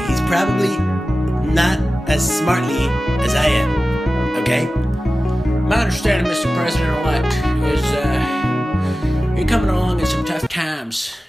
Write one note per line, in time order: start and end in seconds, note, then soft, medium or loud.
0.00 2.03 D#3 medium
0.00 2.04 G#3 medium
0.00 2.04 C#4 medium
0.00 2.04 F#4 medium
0.08 0.26 B1 medium
0.08 0.25 D#4 medium
0.08 1.28 F#4 medium
0.28 0.45 C#4 medium
0.48 0.66 B2 medium
0.48 0.81 D#4 medium
0.78 0.96 F#2 medium
1.08 1.44 B1 medium
1.08 1.24 D#4 medium
1.28 1.44 F#4 medium
1.48 1.75 B1 medium
1.48 1.80 D#4 medium
1.78 1.96 B1 medium
2.07 2.26 B1 medium
2.07 6.01 G#3 medium
2.07 6.01 C#4 medium
2.07 6.01 D#4 medium
2.07 2.24 E4 medium
2.07 6.01 F#4 medium
2.28 2.44 D#4 medium
2.28 2.50 G#4 medium
2.47 2.66 B2 medium
2.47 2.80 E4 medium
2.47 2.70 F#4 medium
2.68 2.89 A#4 medium
2.78 2.95 B1 medium
2.88 3.17 B4 medium
3.07 3.43 B1 medium
3.07 3.23 E4 medium
3.18 3.27 C#5 medium
3.27 3.43 F#4 medium
3.27 3.49 D#5 loud
3.46 3.73 B1 medium
3.46 3.79 D#4 medium
3.46 3.68 C#5 medium
3.67 3.79 B4 medium
3.76 3.94 B1 medium
3.76 4.08 A#4 medium
4.06 4.24 B1 loud
4.06 4.23 E4 medium
4.06 4.86 B4 medium
4.26 4.42 D#4 medium
4.45 4.64 B2 medium
4.45 4.78 E4 medium
4.75 4.93 B1 medium
5.05 5.41 B1 medium
5.05 5.22 E4 medium
5.25 5.42 F#4 medium
5.45 5.72 B1 medium
5.45 5.78 D#4 medium
5.75 5.93 B1 medium
6.04 6.23 B1 loud
6.04 7.99 G#3 medium
6.04 8.00 C#4 medium
6.04 7.99 D#4 medium
6.04 6.21 E4 medium
6.04 8.00 F#4 medium
6.24 6.41 D#4 medium
6.24 6.46 D#5 loud
6.44 6.62 B2 medium
6.44 6.77 E4 medium
6.44 6.66 C#5 medium
6.64 7.05 B4 medium
6.74 6.92 B1 medium
7.04 7.40 B1 medium
7.04 7.20 E4 medium
7.04 7.23 A#4 medium
7.23 7.40 F#4 medium
7.23 7.32 G#4 medium
7.42 7.71 B1 medium
7.42 7.76 D#4 medium
7.42 7.52 F#4 medium
7.62 7.81 A#4 medium
7.75 7.92 B1 medium
7.82 8.01 G#4 medium
8.01 8.21 B1 medium
8.01 9.98 D#3 medium
8.01 9.99 G#3 medium
8.01 9.99 C#4 medium
8.01 8.20 D#4 medium
8.01 9.18 F#4 medium
8.01 9.99 F#4 medium
8.23 8.39 C#4 medium
8.43 8.61 B2 medium
8.43 8.75 D#4 medium
8.73 8.91 F#2 medium
9.03 9.38 B1 medium
9.03 9.19 D#4 medium
9.23 9.39 F#4 medium
9.43 9.61 F#1 medium
9.43 9.75 D#4 medium
9.62 9.80 G#1 medium
9.83 10.01 A#1 medium
10.02 10.20 B1 medium
10.02 10.35 D#4 medium
10.02 10.21 C#5 loud
10.23 10.41 B4 medium
10.42 10.47 B2 medium
10.42 10.47 F#4 medium
10.42 10.47 A#4 medium